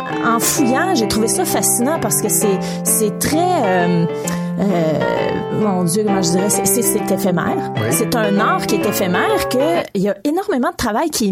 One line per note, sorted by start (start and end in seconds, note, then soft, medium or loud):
0.00 0.55 F3 medium
0.00 0.41 F4 medium
0.00 0.12 A4 soft
0.00 0.11 C5 medium
0.10 0.41 D#3 medium
0.10 0.42 A4 medium
0.41 0.56 D3 medium
0.41 0.57 F4 medium
0.57 1.48 C3 medium
0.57 1.01 G3 soft
0.57 1.95 E4 medium
1.02 1.34 G3 medium
1.34 1.81 G3 soft
1.49 2.39 C3 medium
1.81 2.42 G3 soft
1.95 2.24 D3 medium
2.25 2.40 E3 medium
2.41 4.23 F3 medium
2.41 2.86 A3 soft
2.41 2.87 D4 soft
2.41 4.27 G4 soft
2.41 3.63 C5 soft
2.87 3.78 A3 medium
2.87 4.09 D4 soft
3.32 4.22 C3 medium
3.64 3.78 A#4 medium
3.79 4.69 A3 medium
3.79 4.24 A4 medium
4.09 4.27 D4 soft
4.24 6.06 F3 medium
4.24 5.01 C5 soft
4.70 5.60 A3 medium
4.70 6.08 D4 medium
5.01 5.16 A#4 loud
5.16 6.06 C3 medium
5.16 5.62 A4 medium
5.61 6.05 A3 medium
6.07 7.45 C3 medium
6.07 6.53 G3 soft
6.07 6.83 E4 medium
6.07 6.37 A#4 soft
6.07 6.98 D5 medium
6.39 6.53 A#4 medium
6.53 6.98 G3 medium
6.53 7.00 G4 medium
6.84 7.89 E4 soft
6.99 7.75 G3 medium
6.99 7.76 D5 soft
7.46 7.76 C3 medium
7.75 7.88 D3 medium
7.75 7.91 E5 medium
7.89 8.79 E3 medium
7.93 8.22 D5 medium
8.24 8.38 B4 medium
8.36 8.81 G3 medium
8.36 8.68 G4 medium
8.69 8.83 E4 medium
8.81 9.26 A2 medium
8.81 9.75 A3 soft
8.81 9.72 C#4 soft
8.81 9.14 F4 medium
9.14 9.29 A4 medium
9.27 9.58 C3 medium
9.27 9.60 C#5 loud
9.59 9.74 C#3 soft
9.59 9.74 B4 medium
9.74 9.81 D3 medium
9.74 9.81 A3 soft
9.74 9.81 C4 medium
9.74 9.81 F4 medium
9.74 9.81 C5 medium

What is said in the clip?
en fouillant, j'ai trouvé ça fascinant parce que c'est c'est très euh, euh, mon Dieu, comment je dirais, c'est- c'est c'est éphémère. Oui. C'est un art qui est éphémère que il y a énormément de travail qui est